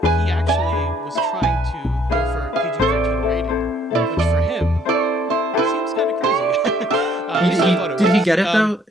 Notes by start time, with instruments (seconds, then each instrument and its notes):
0.03 fm bass E2, ukulele D4 E4 G#4 B4, resonator guitar played with a steel bar B4 G#5
0.47 ukulele D4 E4 B4, resonator guitar played with a steel bar D5 B5
0.72 ukulele D4 E4 G#4 B4
1.15 ukulele D4 E4, resonator guitar played with a steel bar C5 A5
1.42 fm bass B1, resonator guitar played with a steel bar B4 G#5
1.85 fm bass B1
2.09 ukulele D4 E4 G#4 B4, resonator guitar played with a steel bar G#4 F5
2.53 ukulele D4 E4 B4, resonator guitar played with a steel bar G#4 E5
2.79 fm bass A1, ukulele C4 E4 A4 C5, resonator guitar played with a steel bar A4 D5
3.23 ukulele C4 E4 A4
3.48 ukulele C4 E4 A4 C5
3.91 ukulele C4 E4 A4
3.95 resonator guitar played with a steel bar E4 C5
4.17 fm bass E2, resonator guitar played with a steel bar A4 D5
4.61 fm bass E2
4.85 ukulele C4 E4 A4 C5, resonator guitar played with a steel bar C5 D5
4.89 resonator guitar played with a steel bar E4 A4
5.29 ukulele C4 E4 A4, resonator guitar played with a steel bar E4 C5
5.54 ukulele D4 E4 G4 A4, resonator guitar played with a steel bar C5
5.59 resonator guitar played with a steel bar E4
5.96 ukulele D4 E4 A4
6.22 ukulele D4 E4 G4 A4, resonator guitar played with a steel bar C#5
6.26 resonator guitar played with a steel bar G4
6.41 resonator guitar played with a steel bar D5
6.64 ukulele D4 E4 A4, resonator guitar played with a steel bar G4 E5
6.90 ukulele D4 G4 A4, resonator guitar played with a steel bar C5 G5
7.34 resonator guitar played with a steel bar A4 F5
7.59 ukulele D4 E4 G4 A4, resonator guitar played with a steel bar G4 E5
8.02 ukulele D4 E4 A4, resonator guitar played with a steel bar A4 F#5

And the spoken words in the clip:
He actually was trying to go for a PG thirteen rating, Mm. which for him seems kind of crazy. uh, at He- least he- I thought it did was. he get it Um, though?